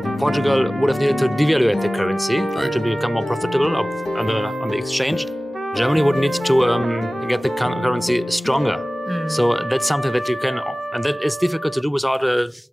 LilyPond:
<<
  \new Staff \with { instrumentName = "Flugelhorn" } { \time 4/4 \key bes \major \tempo 4 = 142 g'8 f'4 f'8 fis'4. r8 | f'8 g'4. bes'8 bes'4 a'8~ | a'8 c''4 c''2 r8 | r4 g'8 f'8~ \tuplet 3/2 { f'8 d''8 c''8 } a'8 g'8 |
\tuplet 3/2 { ees'8 f'8 g'8~ } g'8 a'4. r4 | d''1~ | d''1 | }
  \new Staff \with { instrumentName = "Nylon-string guitar" } { \time 4/4 \key bes \major << { <g c' ees'>8 <g c' ees'>8 <g c' ees'>4 <a c' fis'>8 <a c' fis'>8 <a c' fis'>4 | <d' f' bes'>4 r8 <d' f' bes'>4 <d' f' bes'>4 <ees' g' a'>8~ | <ees' g' a'>8 <ees' g' a'>4 <ees' g' a'>4. <ees' g' a'>8 r8 | <d' a' c''>4 r8 <d' a' c''>4 <d' a' c''>4 <d' a' c''>8~ |
<d' a' c''>8 <d' a' c''>4 <d' a' c''>4. <d' a' c''>8 r8 | <bes d' a' c''>1~ | <bes d' a' c''>1 | } \\ { a,2 d2 | g2 d2 | f2 c2 | bes2 f2 |
bes2 f2 | r1 | r1 | } >> }
>>